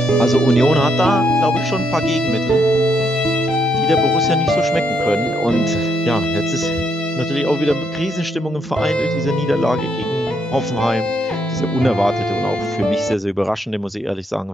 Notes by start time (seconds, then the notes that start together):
Already playing: B2 D4 D5
0.09 B3 G#4
0.33 E4
0.57 D4 E5
0.80 B3
1.05 E4 G#5
1.30 D4
1.54 C4 E5
1.79 D4
2.03 E4
2.28 B3
2.49 C3 A4 E5
2.75 C4
3.00 A3
3.25 E4
3.49 C4 G5
3.74 A3
3.97 E4 E5
4.24 C4
4.48 D3 D5 F5
4.74 B3
5.00 B4
5.26 F4
5.49 E3 G#3 E4 C5 E5
6.63 B4
7.70 C5
8.76 A2 C5 E5
9.01 E3
9.27 A3 B4
9.52 E3
9.77 C4 A4
10.02 A3
10.27 E3 B4 F5
10.53 C4
10.78 A3 C5 G5
11.05 C4
11.31 E3 E4
11.56 C4
11.81 A2 F4 F5
12.08 A3
12.34 B3
12.59 A3
12.82 D4 A4 D5
13.07 B3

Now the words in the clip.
Also Union hat da, glaube ich, schon ein paar Gegenmittel, die der Borussia nicht so schmecken können. Und ja, jetzt ist natürlich auch wieder Krisenstimmung im Verein durch diese Niederlage gegen Hoffenheim. Diese unerwartete und auch für mich sehr, sehr überraschende, muss ich ehrlich sagen.